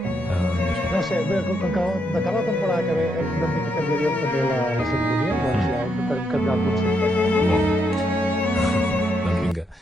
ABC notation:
X:1
M:3/4
L:1/16
Q:1/4=57
K:B
V:1 name="Cello"
c6 B6 | A6 G2 F2 z2 | [K:F#dor] A6 c6 |]
V:2 name="Cello"
F,2 A,2 G,4 F,4- | F,4 A,2 D2 C2 B,2 | [K:F#dor] A,2 F,2 D2 C2 B,2 A,2 |]
V:3 name="Cello" clef=bass
D,, F,, B,, D, B,, F,, D,, F,, B,, D, B,, F,, | E,, A,, C, E, C, A,, E,, A,, B,, D, F, B, | [K:F#dor] z2 A,4 A,4 A,2 |]
V:4 name="Cello" clef=bass
B,,4 z8 | C,4 z4 D,,4 | [K:F#dor] F,,4 F,,4 F,,4 |]